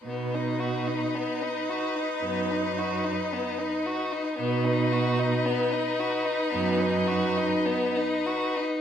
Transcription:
<<
  \new Staff \with { instrumentName = "Violin" } { \time 4/4 \key b \major \tempo 4 = 55 b'1 | b'1 | }
  \new Staff \with { instrumentName = "Viola" } { \time 4/4 \key b \major dis'1 | dis'1 | }
  \new Staff \with { instrumentName = "Violin" } { \time 4/4 \key b \major b16 dis'16 fis'16 dis'16 b16 dis'16 fis'16 dis'16 b16 dis'16 fis'16 dis'16 b16 dis'16 fis'16 dis'16 | b16 dis'16 fis'16 dis'16 b16 dis'16 fis'16 dis'16 b16 dis'16 fis'16 dis'16 b16 dis'16 fis'16 dis'16 | }
  \new Staff \with { instrumentName = "Cello" } { \clef bass \time 4/4 \key b \major b,4 r4 fis,4 r4 | b,4 r4 fis,4 r4 | }
>>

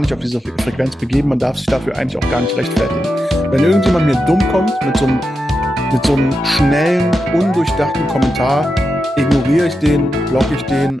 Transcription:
<<
  \new Staff \with { instrumentName = "Analog synth lead" } { \time 4/4 \key e \dorian \tempo 4 = 110 r1 | r4 cis''8 d''4~ d''16 e''8. fis''8~ | fis''8. g''8. a''16 a''4. r8. | g''8 e''4 a''4~ a''16 g''8. fis''16 e''16~ |
e''4.~ e''16 r4. r16 fis''16 g''16 | }
  \new Staff \with { instrumentName = "Clean electric guitar" } { \time 4/4 \key e \dorian r1 | <e' g' d''>8 r16 <e' g' d''>16 r16 <e' g' d''>16 r4 <e' g' d''>16 r8 <e' g' d''>16 r8 | <fis' b' d''>8 r16 <fis' b' d''>16 r16 <fis' b' d''>16 r4 <fis' b' e''>16 r8 <fis' b' d''>16 r8 | <e' g' cis''>8 r16 <e' g' cis''>16 r16 <e' g' cis''>16 r4 <e' g' cis''>16 r8 <e' g' cis''>16 r8 |
<e' a' cis''>8 r16 <e' a' cis''>16 r16 <e' a' cis''>16 r4 <e' a' e''>16 r8 <e' a' cis''>16 r8 | }
  \new Staff \with { instrumentName = "Analog polysynth" } { \time 4/4 \key e \dorian r1 | <d' fis' g' b'>8 r16 <d' fis' g' a'>4 r16 <d' fis' g' b'>8 <d' fis' g' b'>8 r16 <d' fis' g' b'>8 r16 | <e' fis' a' b'>8 r16 <fis e' a' b'>4 r16 <e' fis' a' b'>8 <e' fis' a' d''>8 r16 <e' fis' a' b'>16 <e' g' b' cis''>8~ | <e' g' b' cis''>8 r16 <e' g' b' cis''>4 r16 <e' g' b' cis''>8 <e' g' b' e''>8 r16 <e' g' b' cis''>16 <e' fis' a' cis''>8~ |
<e' fis' a' cis''>8 r16 <e' fis' a' cis''>4 r16 <e' fis' a' cis''>8 <e' fis' a' e''>8 r16 <e' fis' a' cis''>8 r16 | }
  \new Staff \with { instrumentName = "Slap bass" } { \clef bass \time 4/4 \key e \dorian e,,8 r16 e,16 r16 e,,16 e,8 a,,8 g,,8 a,,8 fis,,8 | e,8 r16 e16 r16 e,16 e8 e,8 g,8 e,8 cis,8 | d,8 r16 d16 r16 d,16 d8 d,8 b,,8 d,8 a,,8~ | a,,8 r16 a,16 r16 a,,16 a,8 g,8 a,,8 cis,8 fis,,8 |
fis,,8 r16 fis,16 r16 fis,,16 fis,8 b,,8 a,,8 b,,8 fis,,8 | }
  \new DrumStaff \with { instrumentName = "Drums" } \drummode { \time 4/4 <hh bd>8 hh16 hh16 <hc bd sn>8 hh16 hh16 <hh bd>8 hh16 hh16 <hc bd sn>8 hh16 hh16 | <cymc bd>8 hh16 hh16 <hc bd sn>16 hh16 hh16 hh16 <hh bd>8 hh16 hh16 <hc bd sn>8 hh16 hh16 | <hh bd>8 hh16 hh16 <hc bd sn>8 hh16 hh16 <hh bd>16 hh16 hh16 hh16 <hc bd sn>8 hh16 hh16 | <hh bd>8 hh16 hh16 <hc bd sn>8 hh16 hh16 <hh bd>8 hh16 hh16 <hc bd sn>8 hh16 hh16 |
<hh bd>8 hh16 hh16 <hc bd sn>16 hh16 hh16 hh16 <hh bd>8 hh16 hh16 <hc bd sn>8 hho16 hh16 | }
>>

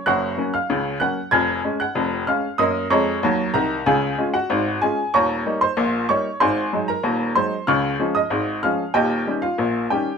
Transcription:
<<
  \new Staff \with { instrumentName = "Upright piano" } { \time 2/4 \key des \major \tempo 4 = 94 <ges'' des''' ges'''>8. <f'' f'''>8. <ges'' ges'''>8 | <aes'' f''' aes'''>8. <ges'' ges'''>8. <f'' f'''>8 | <ees'' ees'''>8 <des'' bes'' des'''>4 <bes' bes''>8 | <aes' f'' aes''>8. <ges' ges''>8. <aes' aes''>8 |
<des'' bes'' des'''>8. <c'' c'''>8. <des'' des'''>8 | <c'' aes'' c'''>8. <bes' bes''>8. <c'' c'''>8 | <f'' des''' f'''>8. <ees'' ees'''>8. <f'' f'''>8 | <g' ees'' g''>8. <f' f''>8. <g' g''>8 | }
  \new Staff \with { instrumentName = "Upright piano" } { \clef bass \time 2/4 \key des \major <ges,, ges,>8 <ges bes des'>8 <des, des>8 <ges bes des'>8 | <f,, f,>8 <aes des'>8 <f,, f,>8 <aes des'>8 | <ges, bes>8 <f, aes>8 <ees, ges>8 <c, ees>8 | <des, des>8 <aes des' f'>8 <aes,, aes,>8 <aes des' f'>8 |
<ees,, ees,>8 <g bes ees'>8 <bes,, bes,>8 <g bes ees'>8 | <aes,, aes,>8 <ges aes ees'>8 <ees,, ees,>8 <ges aes ees'>8 | <des, des>8 <f aes des'>8 <aes,, aes,>8 <f aes des'>8 | <ees,, ees,>8 <ees g des'>8 <bes,, bes,>8 <ees g des'>8 | }
>>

